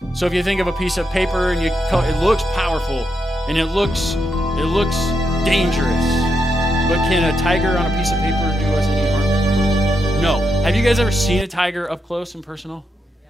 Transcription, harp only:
X:1
M:4/4
L:1/8
Q:1/4=63
K:Em
V:1 name="Harp" clef=bass
z8 | E,, E, E,, E,, E,, E,, E,, E, | G,, G, G,, G,, G,, G,, G,, G, |]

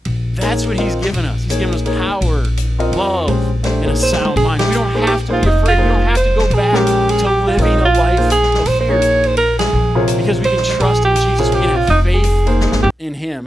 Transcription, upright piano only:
X:1
M:3/4
L:1/8
Q:"Swing" 1/4=167
K:Bbdor
V:1 name="Upright piano"
z2 [B,EAd]2 [CFBe] z | z2 [B,EAd]2 [B,EAd] z | z3 [CFBe]3 | [A,DGc] z [=A,=DGc] [B,E_A_d]2 z |
z3 [B,EAc] z [B,EAc] | z2 [B,EAc] z3 | z [A,DGB]3 z2 | [CFBd] z2 [B,EAc] z2 |
z [B,EAd]3 z2 | z [C,FBd]3 z2 | z3 [C,FBd]3 | z3 [B,EAc]3 |]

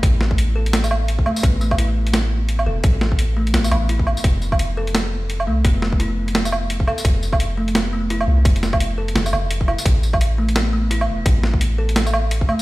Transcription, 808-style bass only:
X:1
M:4/4
L:1/8
Q:"Swing 16ths" 1/4=171
K:Flyd
V:1 name="808-style bass" clef=bass
A,,,6- A,,, z | A,,,6- A,,, E,,, | A,,,4 A,,, A,,,2 z | F,,,6- F,,, C,, |
F,,,6- F,,, z | F,,,6- F,,, C,, | F,,,4 F,,, F,,,2 z | A,,,6- A,,, E,,, |
A,,,6- A,,, z |]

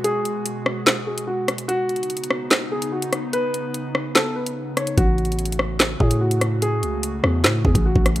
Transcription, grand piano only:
X:1
M:4/4
L:1/8
Q:1/4=146
K:Bmix
V:1 name="Grand piano"
G4- G G F z | F4- F G F z | B4 A B2 c | F4- F G F z |
G4- G G F z |]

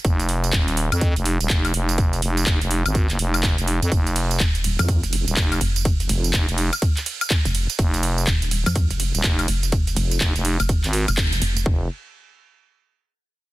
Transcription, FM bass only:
X:1
M:4/4
L:1/16
Q:"Swing 16ths" 1/4=124
K:Fm
V:1 name="FM bass" clef=bass
F,,,4 E,,,3 F,,2 F,,,2 E,,, F,,,2 F,,,2- | F,,,2 F,,,2 F,,, F,,,2 A,,,2 _G,,, F,,,3 F,,,2 F,, | F,,,4 z6 z E,,, F,,,2 z2 | z4 F,,, F,,,2 z8 z |
F,,,4 z6 z E,,, F,,,2 z2 | z4 F,,, F,,,2 z2 A,,,2 z4 z | F,,,2 z12 z2 |]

